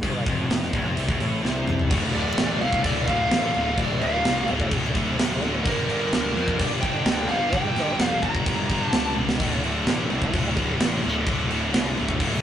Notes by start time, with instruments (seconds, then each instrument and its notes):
0.03 picked electric bass G1, distorted electric guitar G2, kick, open hi-hat
0.26 picked electric bass F1, distorted electric guitar F2, kick, open hi-hat
0.51 snare, open hi-hat
0.62 snare
0.73 picked electric bass D1, distorted electric guitar D2, kick, open hi-hat
0.85 picked electric bass F1, distorted electric guitar F2
0.96 picked electric bass C2, distorted electric guitar C3, open hi-hat
1.07 picked electric bass D1, distorted electric guitar D2, kick
1.20 picked electric bass A1, distorted electric guitar A2, open hi-hat
1.43 picked electric bass C2, distorted electric guitar C3, snare
1.67 mid tom
1.79 floor tom
1.91 picked electric bass D1, distorted electric guitar D2 A2 D3 A3 F4, kick, crash
2.13 picked electric bass D1, distorted electric guitar D2 A2 D3, lead electric guitar D5, crash
2.37 picked electric bass A1, distorted electric guitar D2 A2 D3, snare, crash
2.60 picked electric bass C2, distorted electric guitar D2 A2 D3, lead electric guitar F5, crash
2.73 kick
2.83 picked electric bass D1, distorted electric guitar D2 A2 D3, lead electric guitar D5, kick, crash
3.06 picked electric bass D1, distorted electric guitar D2 A2 D3 A3 F4, lead electric guitar F5, kick, crash
3.31 picked electric bass A1, distorted electric guitar D2 A2 D3 A3 F4, snare, crash
3.54 picked electric bass D1, distorted electric guitar D2 A2 D3, crash
3.77 picked electric bass D1, distorted electric guitar D2 A2 D3 A3 F4, lead electric guitar D5, kick, crash
4.01 picked electric bass D1, distorted electric guitar D2 A2 D3, lead electric guitar F5, crash
4.25 picked electric bass C2, distorted electric guitar D2 A2 D3, snare, crash
4.48 picked electric bass D1, distorted electric guitar D2 A2 D3, crash
4.60 kick
4.71 picked electric bass D1, distorted electric guitar D2 A2 D3, kick, crash
4.94 picked electric bass D1, distorted electric guitar D2 A2 D3 A3 F4, kick, crash
5.19 picked electric bass D1, distorted electric guitar D2 A2 D3 A3 F4, snare, crash
5.42 distorted electric guitar D2 A2 D3, crash
5.64 picked electric bass G1, distorted electric guitar G2 D3 G3 A#3 D4 G4, lead electric guitar A#4, kick, crash
5.89 picked electric bass G1, distorted electric guitar G2 D3 G3, crash
6.13 picked electric bass D2, distorted electric guitar G2 D3 G3, snare, crash
6.36 picked electric bass F2, distorted electric guitar G2 D3 G3, crash
6.48 kick
6.59 picked electric bass G1, distorted electric guitar G2 D3 G3, lead electric guitar D5, kick, crash
6.81 picked electric bass G1, distorted electric guitar G2 D3 G3 A#3 D4 G4, lead electric guitar G5, kick, crash
7.06 picked electric bass D2, distorted electric guitar G2 D3 G3 A#3 D4 G4, snare, crash
7.29 picked electric bass G1, distorted electric guitar G2 D3 G3, lead electric guitar F5, crash
7.50 picked electric bass G1, distorted electric guitar G2 D3 A#3, lead electric guitar G5, kick, crash
7.54 distorted electric guitar G3 D4 G4
7.76 picked electric bass G1, distorted electric guitar G2 D3 G3, snare, crash
7.99 picked electric bass F2, distorted electric guitar G2 D3 G3, snare, crash
8.05 lead electric guitar F5
8.22 picked electric bass G1, distorted electric guitar G2 D3 G3, lead electric guitar A#5, kick, crash
8.35 kick
8.45 picked electric bass G1, distorted electric guitar G2 D3 G3, kick, crash
8.69 picked electric bass G1, distorted electric guitar G2 D3 G3 A#3 D4 G4, kick, crash
8.83 lead electric guitar A5
8.93 picked electric bass C#2, distorted electric guitar G2 D3 G3 A#3 D4 G4, snare, crash
9.17 distorted electric guitar G2 D3 G3, high tom
9.29 snare
9.40 picked electric bass D1, distorted electric guitar D2 A2 D3 A3 F4, kick, crash
9.63 picked electric bass D1, distorted electric guitar D2 A2 D3, crash
9.87 picked electric bass A1, distorted electric guitar D2 A2 D3, snare, crash
10.10 picked electric bass C2, distorted electric guitar D2 A2 D3, crash
10.22 kick
10.33 picked electric bass D1, distorted electric guitar D2 A2 D3, kick, crash
10.55 picked electric bass D1, distorted electric guitar D2 A2 D3 A3 F4, kick, crash
10.79 picked electric bass A1, distorted electric guitar D2 A2 D3 A3 F4, snare, crash
11.03 picked electric bass D1, distorted electric guitar D2 A2 D3, crash
11.26 picked electric bass D1, distorted electric guitar D2 A2 D3 A3 F4, kick, crash
11.49 picked electric bass D1, distorted electric guitar D2 A2 D3, crash
11.73 picked electric bass C2, distorted electric guitar D2 A2 D3, snare, crash
11.97 picked electric bass D1, distorted electric guitar D2 A2 D3, crash
12.09 kick
12.20 picked electric bass D1, distorted electric guitar D2 A2 D3, kick, crash